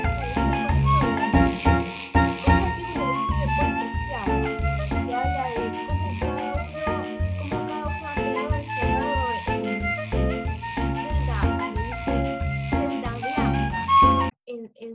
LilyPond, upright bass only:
\new Staff \with { instrumentName = "Upright bass" } { \clef bass \time 4/4 \key bes \minor \tempo 4 = 184 bes,,4 des,8 r8 des,4 f,8 r8 | bes,,8 r8 bes,,8 r4 bes,,8 r8 bes,,8 | bes,,4 des,8 r8 des,4 f,8 r8 | bes,,4 des,8 r8 des,4 f,8 r8 |
ees,4 ges,8 r8 ges,4 bes,,8 r8 | ees,4 ges,8 r8 ges,4 bes,,8 r8 | f,4 a,8 r8 a,4 c,8 r8 | f,4 a,8 r8 a,4 c,8 r8 |
bes,,4 des,8 r8 des,4 f,8 r8 | bes,,4 des,8 r8 des,4 f,8 r8 | \key bes \dorian bes,,8 r8 des,4 f,4 f,4 | }